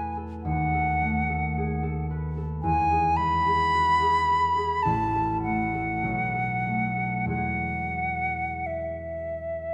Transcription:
Already playing: E2 A3 A4 B4 G#5
0.17 A4
0.43 D#2 F#5
0.73 A4
1.02 A3
1.29 A4
1.57 G#4
1.83 A4
2.10 B4
2.37 A4
2.62 E2 G#5
2.91 G#4
3.17 G#3 B5
3.46 G#4
3.74 F#4
4.01 G#4
4.28 A4
4.56 G#4
4.83 A1 A5
5.15 A4
5.44 A3 F#5
5.74 A4
6.03 B1
6.35 A4
6.66 A3
6.97 A4
7.25 E2 G#3 G#4 B4 F#5
8.66 E5

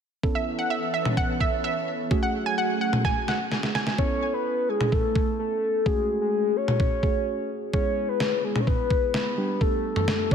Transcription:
0.23 E3 B3 C#4 E4 A4, kick
0.35 E5
0.59 F#5
0.70 E5
0.94 E5
1.05 mid tom
1.17 F#5, kick
1.40 E5, kick
1.64 E5
2.11 F#3 A3 C#4 F#4 G#4, kick
2.23 F#5
2.46 G#5
2.58 F#5
2.81 F#5
2.93 mid tom
3.05 G#5, kick, snare
3.28 F#5, snare
3.52 snare
3.63 snare
3.75 G#5, snare
3.87 snare
3.98 B3 C#4 E4 A4 C#5, kick
4.33 B4
4.69 G#4
4.81 mid tom
4.92 A4, kick
5.15 kick
5.39 A4
5.86 A3 C#4 F#4 G#4, kick
6.21 G#4
6.56 C#5
6.68 mid tom
6.80 kick
7.03 A3 C#4 F#4 G#4, kick
7.73 G#3 B3 E4 G#4 C#5, kick
8.09 B4
8.20 snare
8.44 G#4
8.56 mid tom
8.60 C#5
8.67 B4, kick
8.90 kick
9.14 B4, snare
9.38 G3 B3 D4 G4
9.61 A4, kick
9.96 A4, mid tom
10.08 snare

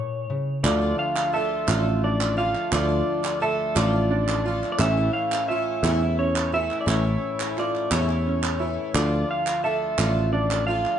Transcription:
Already playing: A#2 E4 C#5
0.30 C#3
0.63 D2 D3 F3 A3 D4 F4 A4 D5, clap
0.81 A3 D4 F4
0.99 F5
1.16 A3 D4 F4, clap
1.33 D3 A3 D4 F4 A4 E5
1.67 A1 D3 F3 A3 D4 F4 A4 D5, clap
1.86 A3 D4 F4
2.03 D4 D5
2.20 A3 D4 F4, clap
2.37 D3 A3 D4 F4 F5
2.55 clap
2.71 D2 D3 F3 A3 D4 F4 A4 D5, clap
2.89 A3 D4 F4
3.23 A3 D4 F4, clap
3.40 D3 A3 D4 F4 A4 E5
3.74 A1 D3 F3 A3 D4 F4 A4 D5, clap
3.93 A3 D4 F4
4.11 D4
4.28 A3 D4 F4, clap
4.45 D3 A3 D4 F4
4.63 clap
4.72 D5
4.78 A1 A2 E3 A3 C#4 E4 C#5 E5, clap
4.97 A3 C#4 E4
5.13 F5
5.32 A3 C#4 E4, clap
5.48 A3 C#4 F4 E5
5.52 E4
5.83 E2 A2 E3 A3 C#4 E4 C#5 G5, clap
6.01 A3 C#4 E4
6.19 C#4 C#5
6.36 A3 C#4 E4, clap
6.52 E3 A3 C#4 E4 E5
6.71 clap
6.81 D5
6.86 A1 A2 E3 A3 C#4 E4 C#5 E5, clap
7.03 A3 C#4 E4
7.39 A3 C#4 E4, clap
7.57 A3 E4 F4 D5, clap
7.75 clap
7.90 E2 A2 E3 A3 C#4 E4 C#5 E5, clap
8.07 A3 C#4 E4, clap
8.27 C#4
8.42 A3 C#4 E4, clap
8.59 E3 A3 C#4 E4
8.93 D2 D3 F3 A3 D4 F4 A4 D5, clap
9.13 A3 D4 F4
9.31 F5
9.46 A3 D4 F4, clap
9.64 D3 A3 D4 F4 A4 E5
9.98 A1 D3 F3 A3 D4 F4 A4 D5, clap
10.16 A3 D4 F4
10.33 D4 D5
10.50 A3 D4 F4, clap
10.67 D3 A3 D4 F4 F5
10.86 clap

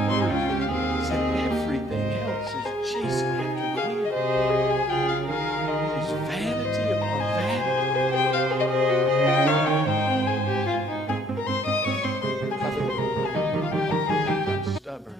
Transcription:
Already playing: G#2 C4 D#4
0.10 C6
0.21 G#5
0.30 C#2 C#4 F4 G5
0.49 G4
0.61 F5
0.68 D#2 C4 G#4 F5
1.10 C4 G#4 D#5
1.50 A#3 G4
1.89 G#2 C5 D#5
2.27 A#4 C5
2.47 A#5
2.65 G#4 C5 G#5
2.94 A#5
3.02 C3 F4 G#5
3.38 D#4 G#4
3.57 G5
3.75 G#4 F5
4.05 D#5
4.13 C3 G#4 C5 D#5
4.50 G#4
4.70 G#5
4.88 C#3 F4 G#4 G5
5.08 F5
5.28 D#3 G#4 A#4 F5
5.67 G#4 D#5
6.06 D#3 G4
6.44 G#2 D#5
6.65 C5
6.83 C5 D#5
7.01 C5 A#5
7.20 D#5 G#5
7.39 C5
7.50 A#5
7.58 C3 C5 G#5
7.77 G#4
7.95 C5
8.14 G#4 G5
8.32 C5 F5
8.51 G#4
8.60 D#5
8.69 G#4 C5 D#5
8.89 F#4
9.07 C#3 G#4 D#5
9.27 F4 G5
9.46 D#3 D#4 C#5 F5
9.66 C#4 G5
9.86 G#2 D#4 C5 G5
10.07 C4
10.26 G#4 G#5
10.47 G4
10.67 F4
10.88 D#4
11.08 G#2 C4 G#4 G#5
11.28 G#2 C4
11.36 A#4 A#5
11.46 G#2 C4 C5 C6
11.66 G#2 C4 D#5 D#6
11.84 G#2 C4 C#5 C#6
12.03 G#2 C4 C5 C6
12.22 C3 G#3 C5 C6
12.41 C3 G#3
12.51 G#4 G#5
12.60 C3 G#3 G#4 G#5
12.79 C3 G#3
12.88 C5 C6
12.96 C3 G#3 A#4 A#5
13.16 C3 G#3
13.25 G#4 G#5
13.34 D#3 G3 D#4 D#5
13.53 D#3 G3
13.62 F4 F5
13.71 D#3 G3 G4 G5
13.91 D#3 G3 A#4 A#5
14.09 D#3 G3 G#4 G#5
14.27 D#3 G3 G4 G5
14.45 G2 G3 G4 G5
14.66 G2 G3
14.76 D#4

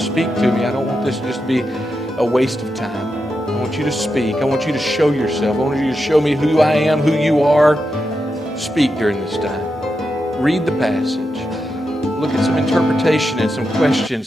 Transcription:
0.01 B2 E3 G#3 B3 E4, muted nylon-string guitar stroke
0.05 E3 G#3 B3 E4
0.09 B2 E3 G#3 B3 E4
0.14 B2 E3 G#3 B3 E4
0.18 E2 B2 E3 G#3 B3 E4
0.35 E2 B2 E3 G#3 B3 E4, muted nylon-string guitar stroke
0.52 E3 G#3 B3 E4 F4
0.70 E3 G#3 B3 E4, muted nylon-string guitar stroke
0.87 E3 G#3 B3 E4 G#4
1.04 A2 E3 B3 C4 E4 A4
1.21 A3 B3 C4 E4 B4
1.39 C4, muted nylon-string guitar stroke
1.56 B3 C4 E4 C5
1.73 E2 A2 E3 B3 C4 E4 B4
1.90 B3 C4 E4 A4
2.08 B4, muted nylon-string guitar stroke
2.25 B3 C4 E4 A4
2.43 A2 E3 B3 C4 E4
2.60 A3 B3 C4 E4
2.77 F4, muted nylon-string guitar stroke
2.94 B3 C4 E4
3.11 E2 A2 E3 B3 C4 E4
3.29 B3 C4 E4 A4
3.45 G#2 G#4, muted nylon-string guitar stroke
3.62 F2 B3 C4 E4 A4
3.79 E2 B2 E3 G#3 B3 E4 B4
3.98 G#3 C5
4.14 E3 G#3 B3 E4
4.33 D5
4.49 E2 C5, muted nylon-string guitar stroke
4.67 B4 C5
4.77 B4
4.83 E3 G#3 B3 E4 C5
5.00 E3 G#3 B3 E4 B4
5.18 E2 B2 E3 G#3 B3 E4
5.36 G#3
5.52 E3 G#3 B3 E4 A4
5.71 G#4
5.87 E2, muted nylon-string guitar stroke
6.06 A4
6.21 E3 G#3 B3 E4 G#4
6.38 E3 G#3 B3 E4 B4
6.55 A2 E3 B3 C4 E4 C5
6.73 A3 D5
6.90 B3 C4 E4
6.98 E3 B3 C4 E4
7.03 E3 B3 C4 E4
7.07 A2 E3 B3 C4 E4 A4
7.25 E2, muted nylon-string guitar stroke
7.41 B3 C4 E4 B4
7.59 E3 B3 C4 E4 A4
7.76 C5
7.93 A2 E3 C4 E4 D5
8.10 C4 E5
8.27 B3 C4 E4
8.36 E3 B3 C4 E4
8.40 E3 B3 C4 E4
8.45 A2 E3 B3 C4 E4 E5
8.61 E2, muted nylon-string guitar stroke
8.78 B3 C4 E4 F4
8.95 E3 C4 E4
9.13 G#4
9.30 E2 B2 E3 G#3 B3 E4 A4
9.47 E3 G#3 B3 E4 B4
9.64 muted nylon-string guitar stroke
9.81 E3 G#3 B3 E4 C5
9.98 E2 B2 E3 G#3 B3 E4 B4
10.15 E3 G#3 B3 E4
10.32 G#4, muted nylon-string guitar stroke
10.49 E3 G#3 B3 E4
10.66 A2 E3 A3 C4 E4 A4
10.83 A3 C4 E4
11.00 muted nylon-string guitar stroke
11.18 A3 C4 E4
11.34 E2 A2 E3 A3 C4 E4
11.52 A3 C4 E4
11.69 C4, muted nylon-string guitar stroke
11.86 A3 C4 E4 G#4
12.03 A4, muted nylon-string guitar stroke
12.23 E3 B3 C4 E4
12.28 E3 B3 C4 E4
12.32 E3 B3 C4 E4
12.37 A2 E3 B3 C4 E4 B4
12.54 E3 B3 C4 E4
12.58 E3 B3 C4 E4
12.62 E3 B3 C4 E4
12.67 A2 B3 C4 E4
12.71 E3 B3 C4 E4 A4
12.87 B3 C4 E4
13.04 A4, muted nylon-string guitar stroke
13.39 C5, muted nylon-string guitar stroke
13.59 E3 B3 C4 E4
13.63 E3 B3 C4 E4
13.68 E3 B3 C4 E4
13.72 A2 E3 B3 C4 E4
13.89 E3 B3 C4 E4 A4
13.94 E3 B3 C4 E4
13.98 E3 B3 E4
14.03 C4 E4

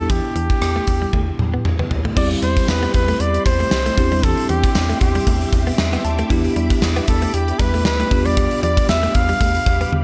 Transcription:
Already playing: E2 B3 D4 E4 G4 A4
0.10 E3 G4, kick, closed hi-hat
0.24 muted clean electric guitar stroke
0.35 E2 E3, closed hi-hat
0.50 kick
0.61 E2, cross-stick, closed hi-hat
0.76 A3
0.87 E2, muted clean electric guitar stroke, kick, closed hi-hat
1.02 G3
1.13 E2 A3, kick, high tom
1.39 E2, muted clean electric guitar stroke, mid tom
1.54 B3
1.65 E2, mid tom
1.79 B3, mid tom
1.91 D#2, muted clean electric guitar stroke, floor tom
2.05 A3, floor tom
2.15 E2 G3 C4 E4 G4 D5 E5 B5 C6, kick, crash
2.31 muted clean electric guitar stroke, closed hi-hat
2.42 E2 G3 C5, closed hi-hat
2.57 kick, closed hi-hat
2.68 E2 B4, snare, tambourine
2.83 B3, closed hi-hat
2.94 E2 B4, muted clean electric guitar stroke, kick, closed hi-hat
3.08 A3, closed hi-hat
3.20 E2 D5, muted clean electric guitar stroke, closed hi-hat
3.34 closed hi-hat
3.46 E2 G3 C5, kick, closed hi-hat
3.60 A3, closed hi-hat
3.71 C2, snare, tambourine
3.86 A3, closed hi-hat
3.96 E2 C4 D4 E4 G4 D6, muted clean electric guitar stroke, kick, closed hi-hat
4.12 G3, closed hi-hat
4.23 E3 A4, kick, closed hi-hat
4.37 muted clean electric guitar stroke, closed hi-hat
4.49 E2 E3 G4, closed hi-hat
4.64 kick, closed hi-hat
4.75 E2, snare, tambourine
4.89 A3, closed hi-hat
5.01 E2 G4, muted clean electric guitar stroke, kick, closed hi-hat
5.15 G3, closed hi-hat
5.27 E2 A3, kick, closed hi-hat
5.41 closed hi-hat
5.53 E2, muted clean electric guitar stroke, kick, closed hi-hat
5.67 B3, closed hi-hat
5.78 E2 E5, snare, tambourine
5.93 B3, closed hi-hat
6.05 D#2 A5, muted clean electric guitar stroke, closed hi-hat
6.19 A3, closed hi-hat
6.30 E2 E3 B3 D4 E4 G4 B5, kick, closed hi-hat
6.44 muted clean electric guitar stroke, closed hi-hat
6.56 E2 G3, closed hi-hat
6.70 kick, closed hi-hat
6.82 E2, snare, tambourine
6.96 B3, closed hi-hat
7.08 E2 A4, muted clean electric guitar stroke, kick, closed hi-hat
7.22 A3, closed hi-hat
7.34 E2 G4, muted clean electric guitar stroke, closed hi-hat
7.48 closed hi-hat
7.59 E2 G3 B4, kick, closed hi-hat
7.74 A3, closed hi-hat
7.85 D2 B4, snare, tambourine
8.00 A3, closed hi-hat
8.10 E2 B3 D4 F4 G4 F5, muted clean electric guitar stroke, kick, closed hi-hat
8.25 G3 D5, closed hi-hat
8.37 G3, kick, closed hi-hat
8.51 muted clean electric guitar stroke, closed hi-hat
8.63 E2 F3 D5, closed hi-hat
8.77 kick, closed hi-hat
8.89 E2 E5, snare, tambourine
9.03 A3, closed hi-hat
9.14 E2 F5, muted clean electric guitar stroke, kick, closed hi-hat
9.29 G3, closed hi-hat
9.41 E2 A3, kick, closed hi-hat
9.55 closed hi-hat
9.66 E2, muted clean electric guitar stroke, kick, closed hi-hat
9.81 B3, closed hi-hat
9.92 E2, high tom

